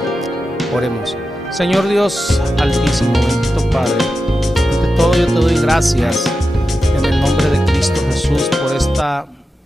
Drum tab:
HH |--------------------------------|x-----x-x---xxx-x---x-x-x-----x-|x-----x-x---xxx-x---x-x-x-----x-|x-----x-x---xxx-x---x-x-x-----x-|
SH |--------------------------------|x-x---x-x-x---x-x-x---x-x-x---x-|x-x---x-x-x---x-x-x---x-x-x---x-|x-x---x-x-x---x-x-x---x-x-x---x-|
SD |--------o---------------o-------|--------o---------------o-------|--------o---------------o-------|--------o---------------o-------|
BD |--------------------------------|o---o-------o-------------------|o-----------o-------------o-o---|o---o-------o-------------------|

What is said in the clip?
Oremos. Señor Dios altísimo, bendito Padre, ante todo yo te doy gracias en el nombre de Cristo Jesús por esta